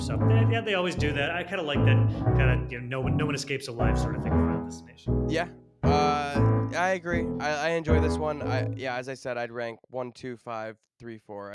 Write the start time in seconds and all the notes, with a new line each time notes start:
Already playing: G1
0.02 F#1
0.08 G1
0.14 G#1
0.20 A1 A2 E3 B3 C4 A4
0.98 E1 E2 E3 B3 C4 A4
1.75 A1 A2 E3 B3 C4 A4
2.01 A1
2.07 G#1
2.13 A1
2.21 A#1
2.26 B1 B2 D#3 F#3 B3 F#4
3.03 F#1 F#2 D#3 F#3 B3 F#4
3.79 B1 B2 D#3 F#3 B3 F#4
4.05 D2
4.12 C#2
4.18 D2
4.25 D#2
4.30 E2 E3 G#3 B3 G#4
5.07 B1 B2 E3 G#3 B3 G#4
5.83 E2 E3 G#3 B3 G#4
6.34 A1 A2 E3 B3 C4 A4
7.12 E1 E2 E3 B3 C4 A4
7.88 E2 E3 B3 D4 G#4
8.40 A1 C4 A4 B4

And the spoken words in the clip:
So they, yeah, they always do that. I kind of like that kind of you know no one no one escapes alive sort of thing. Final Destination. yeah. Uh, I agree. I, I enjoy this one. I yeah, as I said, I'd rank one, two, five, three, four.